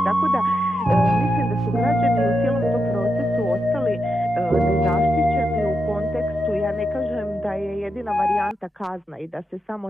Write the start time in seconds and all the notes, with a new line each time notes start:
Already playing: F#2 C#4 A#4 F5 C#6
0.84 A#1 G#5
1.73 A#3 F5
2.18 C#5
2.62 A#4 D#5 F5
4.04 F5
4.50 D#2 A#3 F#4 A#4 F5
4.54 C#5
5.58 D#5
8.08 G#5